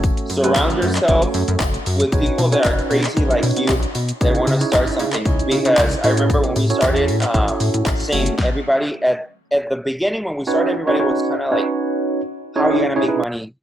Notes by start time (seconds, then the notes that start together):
Already playing: F#1 A3 C#4 F#4 A4 C#5
0.04 kick, tambourine, shaker
0.17 closed hi-hat, shaker
0.30 F#2, open hi-hat, tambourine, shaker
0.43 A3 C#4 F#4 A4 B4, closed hi-hat, shaker
0.56 C#2 A4 B4, kick, clap, tambourine, shaker
0.70 closed hi-hat, shaker
0.82 F#2, open hi-hat, tambourine, shaker
0.96 clap, closed hi-hat, shaker
1.08 F#1 A3 C#4 F#4 A4 C#5, kick, shaker
1.22 closed hi-hat, shaker
1.34 F#2, open hi-hat, tambourine, shaker
1.48 F#2, closed hi-hat, shaker
1.60 F#1, kick, clap, tambourine, shaker
1.74 closed hi-hat, shaker
1.86 F#2, open hi-hat, tambourine, shaker
2.00 closed hi-hat, shaker
2.12 B1 C#4 D#4 F#4 B4 C#5, kick, tambourine, shaker
2.26 closed hi-hat, shaker
2.38 B2, open hi-hat, tambourine, shaker
2.52 C#4 D#4 F#4 B4 C#5, closed hi-hat, shaker
2.65 F#1, kick, clap, tambourine, shaker
2.79 closed hi-hat, shaker
2.91 B2, open hi-hat, tambourine, shaker
3.04 clap, closed hi-hat, shaker
3.16 B1 C#4 D#4 F#4 B4 C#5, kick, tambourine, shaker
3.31 closed hi-hat, shaker
3.43 B2, open hi-hat, tambourine, shaker
3.56 B2, closed hi-hat, shaker
3.69 B1, kick, clap, tambourine, shaker
3.83 closed hi-hat, shaker
3.95 B2, open hi-hat, tambourine, shaker
4.09 closed hi-hat, shaker
4.21 C#2 C#4 D#4 E4 G#4 C#5, kick, tambourine, shaker
4.35 closed hi-hat, shaker
4.47 C#3, open hi-hat, tambourine, shaker
4.61 C#4 D#4 E4 G#4 C#5, closed hi-hat, shaker
4.73 G#1 C#4 D#4 E4 G#4, kick, clap, tambourine, shaker
4.87 closed hi-hat, shaker
4.99 C#3, open hi-hat, tambourine, shaker
5.13 clap, closed hi-hat, shaker
5.25 C#2 C#4 D#4 E4 G#4 C#5, kick, tambourine, shaker
5.39 closed hi-hat, shaker
5.51 C#3, open hi-hat, tambourine, shaker
5.65 C#3, closed hi-hat, shaker
5.77 C#2, kick, clap, tambourine, shaker
5.91 closed hi-hat, shaker
6.04 A2 C#4 E4 F#4 A4 C#5, open hi-hat, tambourine, shaker
6.17 closed hi-hat, shaker
6.30 kick, tambourine, shaker
6.44 closed hi-hat, shaker
6.56 A2, open hi-hat, tambourine, shaker
6.70 C#4 E4 F#4 A4 C#5, closed hi-hat, shaker
6.82 E2, kick, clap, tambourine, shaker
6.96 closed hi-hat, shaker
7.08 A2, open hi-hat, tambourine, shaker
7.22 clap, closed hi-hat, shaker
7.34 A1 C#4 E4 F#4 A4 C#5, kick, shaker
7.48 closed hi-hat, shaker
7.60 A2, open hi-hat, shaker
7.74 A2, closed hi-hat, shaker
7.86 A1, kick, clap, tambourine, shaker
8.00 closed hi-hat, shaker
8.12 F#1 A3 C#4 F#4 A4 C#5, open hi-hat, tambourine, shaker
8.26 closed hi-hat, shaker
8.39 kick, snare
10.47 C#4 D#4 F#4 B4 C#5
10.87 C#4 D#4 F#4 B4 C#5
10.99 C#4 D#4 F#4 B4 C#5
11.51 C#4 D#4 F#4 B4 C#5
12.56 C#4 D#4 E4 G#4 C#5
12.96 C#4 D#4 E4 G#4 C#5
13.08 C#4 D#4 E4 G#4 B4